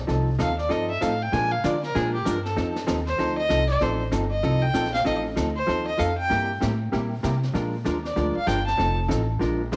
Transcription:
0.07 C2 F3 C4 D#4 A4, brush sweep, snare
0.39 D#2 F3 C4 D#4 A4 F5, snare, hi-hat pedal
0.59 D5, snare
0.69 G2 F3 C4 D#4 A4 D#5, brush sweep, snare
0.90 E5
1.01 A2 F3 C4 D#4 A4 F5, snare, hi-hat pedal
1.23 G5
1.32 A#2 F3 G#3 D4 F4 A#4 G#5, brush sweep, snare
1.52 F5
1.64 D3 F3 G#3 D4 F4 A#4 D5, snare, hi-hat pedal
1.83 A#4, snare
1.95 A#2 F3 G#3 D4 F4 G#4 A#4, brush sweep, snare
2.14 G4
2.25 G2 F3 G#3 D4 F4 A#4, snare, hi-hat pedal
2.45 A4, snare
2.56 F2 F3 C4 D#4 A4, brush sweep, snare
2.76 snare
2.87 D#2 F3 C4 D#4 A4, snare, hi-hat pedal
3.07 C5, snare
3.18 D2 F3 C4 D#4 A4, brush sweep, snare
3.38 D#5
3.49 C2 F3 C4 D#4 A4, snare, hi-hat pedal
3.69 D5, snare
3.81 A1 F3 C4 D#4 A4 C5, brush sweep, snare
4.12 G1 F3 C4 D#4 A4, snare, hi-hat pedal
4.31 D#5
4.43 C2 F3 C4 D#4 A4, brush sweep, snare
4.62 G5
4.74 A#1 F3 C4 D#4 A4, snare, hi-hat pedal
4.85 snare
4.94 F5, snare
5.04 A1 F3 C4 D#4 A4 D#5, brush sweep, snare
5.36 D2 F3 C4 D#4 A4, snare, hi-hat pedal
5.56 C5
5.67 D#2 F3 C4 D#4 A4, brush sweep, snare
5.87 D#5
5.98 F2 F3 C4 D#4 A4 F5, snare, hi-hat pedal
6.18 G5
6.30 G2 C3 G3 A#3 E4 G4, brush sweep, snare
6.61 A2 C3 G3 A#3 E4 G4, snare, hi-hat pedal
6.92 A#2 C3 G3 A#3 E4 G4, brush sweep, snare
7.23 C3 G3 A#3 E4 G4, snare, hi-hat pedal
7.43 snare
7.54 A#2 F3 G#3 D4 F4 A#4, brush sweep, snare
7.85 D#2 F3 G#3 D4 F4 A#4, snare, hi-hat pedal
8.04 D5, snare
8.16 D2 F3 G#3 D4 F4 A#4, brush sweep, snare
8.36 F5, muted upright bass stroke
8.47 G1 F3 G#3 D4 F4 A#4 G5, snare, hi-hat pedal
8.66 A5, snare
8.78 F1 F3 C4 D#4 A4, brush sweep, snare
9.08 A1 F3 C4 D#4 A4, snare, hi-hat pedal
9.39 A#1 F3 G#3 D4 F4 A#4, brush sweep, snare
9.72 D2 F3 G#3 D4 F4 A#4 C5, snare, hi-hat pedal

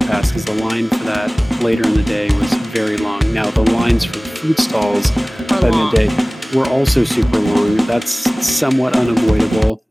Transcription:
0.01 snare, ride
0.13 snare, low conga
0.23 kick, ride
0.35 low conga
0.47 ride
0.58 ride, high conga
0.70 ride
0.92 snare, ride
1.05 snare
1.14 ride, high conga
1.27 snare
1.38 kick, ride
1.51 snare
1.61 ride
1.73 high conga
1.84 snare, ride
1.96 kick, low conga
2.06 snare, ride
2.29 kick, ride
2.41 snare, high conga
2.52 snare, ride
2.64 ride
2.75 ride
2.87 ride
2.98 ride, high conga
3.21 kick, ride
3.44 snare, ride
3.56 kick, high conga
3.66 snare, ride
3.79 snare, low conga
3.90 kick, ride
4.02 low conga
4.13 ride
4.25 ride, high conga
4.36 ride
4.59 snare, ride
4.70 snare
4.81 ride, high conga
4.93 snare
5.05 kick, ride
5.16 snare
5.27 ride
5.39 high conga
5.49 snare, ride
5.62 kick, low conga
5.73 snare, ride
5.96 kick, ride
6.08 snare, high conga
6.18 snare, ride
6.31 ride
6.42 ride
6.53 ride
6.65 ride, high conga
6.87 kick, ride
7.10 snare, ride
7.22 kick, high conga
7.33 snare, ride
7.46 snare, low conga
7.55 snare, ride
7.68 low conga
7.79 snare, ride
7.91 ride, high conga
8.02 ride
8.25 snare, ride
8.37 snare
8.48 ride, high conga
8.60 ride
8.71 ride
8.94 snare, ride
9.05 high conga
9.17 snare, ride
9.28 kick, low conga
9.40 snare, ride
9.51 snare, low conga
9.62 kick, ride

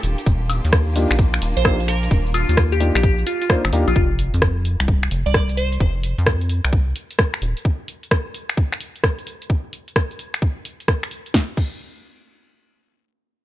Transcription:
Already playing: G4
0.03 D#1 A#3 D4 F4, open hi-hat, shaker
0.18 closed hi-hat, shaker
0.26 D#1, kick, shaker
0.50 open hi-hat, high woodblock, shaker
0.65 D#2, closed hi-hat, shaker
0.73 kick, cross-stick, shaker
0.96 A#3 D4 D#4 F4 G4, open hi-hat, shaker
1.11 A#1, finger snap, closed hi-hat, shaker
1.19 kick, shaker
1.34 finger snap
1.42 D#1, open hi-hat, shaker
1.57 A#1 C5, closed hi-hat, shaker
1.65 A#3 D4 D#4 F4 G4 C5, kick, cross-stick, high woodblock, shaker
1.80 closed hi-hat, shaker
1.88 A#4, finger snap, open hi-hat, shaker
2.03 closed hi-hat, shaker
2.11 D#1, kick, shaker
2.26 shaker
2.34 F4, open hi-hat, high woodblock, shaker
2.49 D#2 F4, closed hi-hat, shaker
2.57 kick, cross-stick, shaker
2.72 G4, closed hi-hat, shaker
2.80 A#3 D4 D#4 F4 G4, open hi-hat, shaker
2.95 A#1 G4, finger snap, closed hi-hat, shaker
3.03 G4, kick, shaker
3.18 shaker
3.27 F4, open hi-hat, shaker
3.42 F4, closed hi-hat, shaker
3.50 A#3 D4 D#4 F4 C5, kick, cross-stick, shaker
3.65 G1, finger snap, closed hi-hat, high woodblock, shaker
3.73 D#2 A#3 D4 D#4 F4 G4, open hi-hat, shaker
3.88 A#1 F4, closed hi-hat, high woodblock, shaker
3.96 F1 F4, kick, sub drop
4.19 open hi-hat
4.34 F2, closed hi-hat
4.42 kick, cross-stick
4.65 open hi-hat
4.80 C2, finger snap, closed hi-hat
4.88 kick
5.03 finger snap
5.11 F1, open hi-hat
5.26 C2 D5, closed hi-hat
5.34 D5, kick, cross-stick
5.49 closed hi-hat
5.57 C5, open hi-hat
5.72 closed hi-hat
5.80 F1, kick
6.04 open hi-hat
6.18 F2, closed hi-hat
6.26 kick, cross-stick
6.41 closed hi-hat
6.49 open hi-hat
6.65 C2, finger snap, closed hi-hat
6.73 kick
6.96 open hi-hat
7.11 closed hi-hat
7.19 kick, cross-stick
7.34 finger snap, closed hi-hat
7.42 D#1, open hi-hat
7.57 closed hi-hat
7.65 kick
7.88 open hi-hat
8.03 closed hi-hat
8.11 kick, cross-stick
8.34 open hi-hat
8.49 finger snap, closed hi-hat
8.57 kick
8.72 finger snap
8.81 open hi-hat
8.96 closed hi-hat
9.04 kick, cross-stick
9.19 closed hi-hat
9.27 open hi-hat
9.42 closed hi-hat
9.50 kick
9.73 open hi-hat
9.88 closed hi-hat
9.96 kick, cross-stick
10.11 closed hi-hat
10.19 open hi-hat
10.34 finger snap, closed hi-hat
10.42 kick
10.65 open hi-hat
10.80 closed hi-hat
10.88 kick, cross-stick
11.03 finger snap, closed hi-hat
11.11 open hi-hat
11.26 closed hi-hat
11.34 kick, snare
11.57 kick, crash

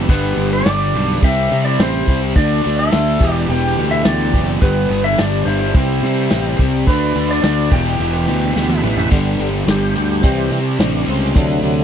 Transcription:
0.08 G1 G2 D3 G3 B3 D4 G4 B4, kick, crash
0.37 G1 G2 D3 G3, snare, open hi-hat
0.53 D4 D5
0.66 G1 G2 D3 G3 B3 D4 G4, snare, open hi-hat
0.94 B1 G2 D3 G3, open hi-hat
1.22 C2 C3 E3 G3 C4 E4 G4 C5 E5, kick, open hi-hat
1.51 C3 G3 C4, open hi-hat
1.65 E4 D5
1.79 A1 C3 E3 G3 C4 E4 G4 C5, snare, open hi-hat
2.07 C2 C3 G3 C4 E4 G4, kick, open hi-hat
2.35 D2 D3 A3 D4 F#4 A4 D5, kick, open hi-hat
2.64 D2 D3 A3 D4, snare, open hi-hat
2.79 A4 E5
2.91 D2 D3 A3 D4 F#4, snare, open hi-hat
3.19 E1 E2 B2 E3 G3 B3 E4 G4 B4, kick, crash
3.29 G4
3.33 D5
3.49 E1 E2 B2 E3 G4 G5
3.77 D2 E2 B2 E3, open hi-hat
3.91 E4 E5
4.04 D2 E2 B2 E3 G3 B3 G4 D5, snare, open hi-hat
4.33 F#1 E2 B2 E3 G3 B3 G4, kick, open hi-hat
4.61 G1 G2 D3 G3 B3 D4 G4 B4, kick, open hi-hat
4.90 G1 G2 D3 G3, snare, open hi-hat
5.04 E4 E5
5.17 G1 G2 D3 G3 B3 D4 G4 D5, snare, open hi-hat
5.45 G1 G2 D3 G3 B3 D4 E4 G4 C5, open hi-hat
5.74 C2 C3 E3 G3 C4 E4 G4 C5, kick, open hi-hat
6.02 C3 G3 C4, open hi-hat
6.30 A1 C3 E3 G3 C4 G4, snare, open hi-hat
6.59 C2 C3 G3 C4 G4, kick, open hi-hat
6.87 D2 D3 A3 D4 F#4 A4 B4 D5, kick, open hi-hat
7.15 D2 D3 A3 D4, open hi-hat
7.29 D4 D5
7.43 D2 D3 A3 D4 F#4 D5, snare, open hi-hat
7.70 E1 E2 B2 E3 G3 B3 E4 G4 B4 E5 G5, kick, crash
7.74 E3
7.99 E1 E2 B2 E3 G3 B3 E4
8.27 D2 E2 B2 E3, open hi-hat
8.55 D2 E2 B2 E3 G3 B3 E4, snare
8.69 high tom
8.83 A1 E2 B2 E3 G3 B3 E4, mid tom
8.97 floor tom
9.11 G1 G2 D3 G3 B3 D4 G4, kick, crash
9.26 closed hi-hat
9.39 G1 G2 D3 G3, closed hi-hat
9.54 snare
9.66 G1 G2 D3 G3 B3 D4 F#4 G4, snare, closed hi-hat
9.70 G4
9.95 D2 G2 D3 G3 B3 D4 G4, closed hi-hat
10.09 closed hi-hat
10.21 C2 C3 E3 G3 C4 E4, kick, closed hi-hat
10.51 C3 G3 C4, closed hi-hat
10.65 closed hi-hat
10.78 A1 C3 E3 G3 C4 D4 E4, snare, closed hi-hat
10.94 closed hi-hat
11.05 C#2 C3 G3 C4 E4, closed hi-hat
11.10 C4
11.22 closed hi-hat
11.34 D2 C3 D3 F#3 A3 D4 F#4, kick, closed hi-hat
11.50 closed hi-hat
11.63 D2 D3 A3 D4, closed hi-hat
11.78 snare

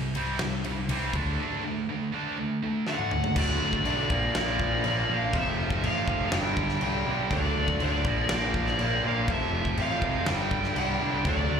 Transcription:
Already playing: C2 C3 G3
0.15 C2 C3 G3 C4, ride
0.39 C2 C3 G3, snare, ride
0.64 C3 G3, ride
0.89 C2 C3 G3 C4, ride
1.13 D2 D3 A3 D4, kick, ride
1.39 D3 A3 D4
1.64 D3 A3
1.90 D3 A3
2.14 D3 A3 D4
2.39 D3 A3
2.63 D3 A3
2.87 D3 A3 D4 F#5, snare
2.99 high tom
3.11 D3 A3, mid tom
3.24 floor tom
3.36 D2 D3 F#3 A3 D4 F#4 D5, kick, crash
3.62 D2
3.73 kick
3.85 B1 D3 F#3 A3 D4 F#4 D5, crash
4.10 A#1 A#2 F3 A#3 D4, kick
4.35 A#1 A#2 F3 A#3 D4 D5, snare, crash
4.60 A#1, kick
4.84 A#1 A#2 F3 A#3 D4, crash
5.09 A#1 A#2 F3 A#3 D4 F5
5.33 F1 F2 C3 F3 A3 C4 E5, kick, crash
5.59 F1
5.70 kick
5.82 A1 F2 C3 F3 A3 C4 F5, crash
6.07 F1 F2 C3 F3 A3 C4, kick
6.31 G1 G2 D3 G3 B3 D4 G5, snare, crash
6.57 G1, kick
6.69 snare
6.81 C2 G2 D3 G3 B3 D4 G5, crash
7.05 B1 G2 D3 G3 B3 D4
7.31 D2 D3 F#3 A3 D4 D5, kick, crash
7.56 D2
7.68 kick
7.79 D2 D3 F#3 A3 D4, crash
7.83 D5
8.05 A#1 A#2 F3 A#3 D4, kick
8.29 A#1 A#2 F3 A#3 D4, snare, crash
8.33 D5
8.54 A#1, kick
8.67 snare
8.79 A#1 A#2 F3 A#3 D4, crash
9.03 A#1 A#2 F3 A#3 D4
9.07 F5
9.28 F1 F2 C3 F3 A3 C4, kick, crash
9.32 E5
9.53 F1
9.65 kick
9.76 A1 F2 C3 F3 A3 C4, crash
9.82 F5
10.01 F1 F2 C3 F3 A3 C4, kick
10.26 G1 G2 D3 G3 B3 D4 G5, snare, crash
10.51 G1, kick
10.64 snare
10.76 C2 G2 D3 G3 B3 D4 G5, crash
11.00 C2 G2 D3 G3 B3 D4
11.25 D2 D3 F#3 A3 D4 D5, kick, crash
11.51 D2

